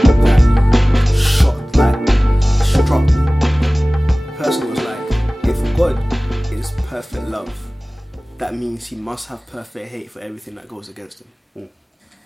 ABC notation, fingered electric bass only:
X:1
M:4/4
L:1/8
Q:"Swing 16ths" 1/4=89
K:Gdor
V:1 name="Fingered electric bass" clef=bass
G,,,4 z C,, G,,,2 | D,,4 z3 A,,, | G,,,4 z C,, G,,,2 | A,,,4 z3 E,,, |]